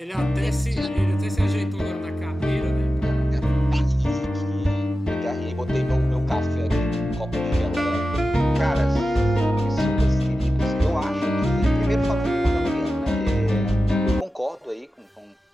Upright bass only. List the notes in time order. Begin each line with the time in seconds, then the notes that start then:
0.14 C2
0.76 G2
0.97 G2
1.38 G2
1.79 F2
2.40 C2
2.61 C2
3.02 C2
3.43 C2
4.04 G2
4.24 G2
4.64 G2
5.06 F2
5.68 C2
5.88 C2
6.29 F2
6.71 A#1
7.10 A#1
7.52 F2
8.14 A#1
8.34 C#2
8.74 C#2
9.16 G#1
9.78 C#2
9.98 C2
10.40 C2
10.80 G2
11.42 C2
11.62 A#1
12.05 A#1
12.45 D#2
13.06 D#2
13.26 G#1
13.68 G#1
14.08 D#2